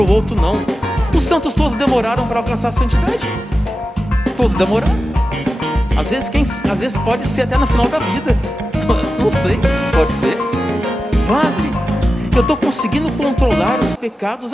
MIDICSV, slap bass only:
0, 0, Header, 1, 3, 480
1, 0, Start_track
1, 0, Key_signature, -5, "minor"
1, 0, Tempo, 597015
1, 61, Time_signature, 4, 2, 24, 8
1, 11219, End_track
2, 0, Start_track
2, 0, Title_t, "Slap bass"
2, 0, Program_c, 0, 36
2, 62, Note_on_c, 0, 30, 105
2, 261, Note_off_c, 0, 30, 0
2, 427, Note_on_c, 0, 42, 76
2, 522, Note_off_c, 0, 42, 0
2, 664, Note_on_c, 0, 42, 96
2, 760, Note_off_c, 0, 42, 0
2, 909, Note_on_c, 0, 41, 87
2, 1003, Note_off_c, 0, 41, 0
2, 1261, Note_on_c, 0, 37, 68
2, 1368, Note_off_c, 0, 37, 0
2, 1502, Note_on_c, 0, 34, 71
2, 1608, Note_off_c, 0, 34, 0
2, 1740, Note_on_c, 0, 30, 82
2, 1847, Note_off_c, 0, 30, 0
2, 1981, Note_on_c, 0, 32, 108
2, 2182, Note_off_c, 0, 32, 0
2, 2353, Note_on_c, 0, 32, 85
2, 2446, Note_off_c, 0, 32, 0
2, 2595, Note_on_c, 0, 44, 87
2, 2688, Note_off_c, 0, 44, 0
2, 2828, Note_on_c, 0, 32, 83
2, 2924, Note_off_c, 0, 32, 0
2, 3192, Note_on_c, 0, 32, 77
2, 3295, Note_off_c, 0, 32, 0
2, 3551, Note_on_c, 0, 36, 89
2, 3646, Note_off_c, 0, 36, 0
2, 3679, Note_on_c, 0, 36, 90
2, 3779, Note_off_c, 0, 36, 0
2, 3800, Note_on_c, 0, 37, 92
2, 3891, Note_off_c, 0, 37, 0
2, 3906, Note_on_c, 0, 39, 105
2, 4106, Note_off_c, 0, 39, 0
2, 4280, Note_on_c, 0, 49, 79
2, 4371, Note_off_c, 0, 49, 0
2, 4516, Note_on_c, 0, 51, 90
2, 4609, Note_off_c, 0, 51, 0
2, 4751, Note_on_c, 0, 43, 89
2, 4846, Note_off_c, 0, 43, 0
2, 5100, Note_on_c, 0, 39, 79
2, 5209, Note_off_c, 0, 39, 0
2, 5347, Note_on_c, 0, 37, 93
2, 5453, Note_off_c, 0, 37, 0
2, 5590, Note_on_c, 0, 31, 79
2, 5695, Note_off_c, 0, 31, 0
2, 5830, Note_on_c, 0, 32, 112
2, 6028, Note_off_c, 0, 32, 0
2, 6188, Note_on_c, 0, 32, 77
2, 6284, Note_off_c, 0, 32, 0
2, 6434, Note_on_c, 0, 44, 89
2, 6528, Note_off_c, 0, 44, 0
2, 6670, Note_on_c, 0, 32, 91
2, 6766, Note_off_c, 0, 32, 0
2, 7027, Note_on_c, 0, 32, 84
2, 7133, Note_off_c, 0, 32, 0
2, 7396, Note_on_c, 0, 36, 100
2, 7489, Note_off_c, 0, 36, 0
2, 7504, Note_on_c, 0, 30, 87
2, 7611, Note_off_c, 0, 30, 0
2, 7633, Note_on_c, 0, 32, 97
2, 7727, Note_off_c, 0, 32, 0
2, 7747, Note_on_c, 0, 34, 98
2, 7946, Note_off_c, 0, 34, 0
2, 8113, Note_on_c, 0, 37, 90
2, 8207, Note_off_c, 0, 37, 0
2, 8465, Note_on_c, 0, 41, 81
2, 8665, Note_off_c, 0, 41, 0
2, 8944, Note_on_c, 0, 39, 87
2, 9051, Note_off_c, 0, 39, 0
2, 9313, Note_on_c, 0, 37, 108
2, 9407, Note_off_c, 0, 37, 0
2, 9425, Note_on_c, 0, 31, 88
2, 9531, Note_off_c, 0, 31, 0
2, 9554, Note_on_c, 0, 32, 85
2, 9647, Note_off_c, 0, 32, 0
2, 9667, Note_on_c, 0, 34, 101
2, 9866, Note_off_c, 0, 34, 0
2, 9908, Note_on_c, 0, 34, 90
2, 10013, Note_off_c, 0, 34, 0
2, 10388, Note_on_c, 0, 34, 87
2, 10586, Note_off_c, 0, 34, 0
2, 10869, Note_on_c, 0, 37, 100
2, 10973, Note_off_c, 0, 37, 0
2, 11106, Note_on_c, 0, 34, 109
2, 11211, Note_off_c, 0, 34, 0
2, 11219, End_track
3, 0, Start_track
3, 0, Title_t, "Muted slap bass strokes"
3, 540, Note_on_c, 9, 29, 40
3, 620, Note_off_c, 9, 29, 0
3, 1151, Note_on_c, 9, 29, 44
3, 1231, Note_off_c, 9, 29, 0
3, 2465, Note_on_c, 9, 29, 44
3, 2546, Note_off_c, 9, 29, 0
3, 3079, Note_on_c, 9, 29, 46
3, 3159, Note_off_c, 9, 29, 0
3, 4397, Note_on_c, 9, 29, 49
3, 4477, Note_off_c, 9, 29, 0
3, 4993, Note_on_c, 9, 29, 49
3, 5073, Note_off_c, 9, 29, 0
3, 6308, Note_on_c, 9, 29, 46
3, 6389, Note_off_c, 9, 29, 0
3, 6919, Note_on_c, 9, 29, 50
3, 6999, Note_off_c, 9, 29, 0
3, 8838, Note_on_c, 9, 29, 48
3, 8919, Note_off_c, 9, 29, 0
3, 10757, Note_on_c, 9, 29, 48
3, 10838, Note_off_c, 9, 29, 0
3, 11219, End_track
0, 0, End_of_file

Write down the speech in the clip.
o outro, não. Os santos todos demoraram para alcançar a santidade. Todos demoraram. Às vezes, quem, às vezes pode ser até no final da vida. Não sei, pode ser. Padre, eu estou conseguindo controlar os pecados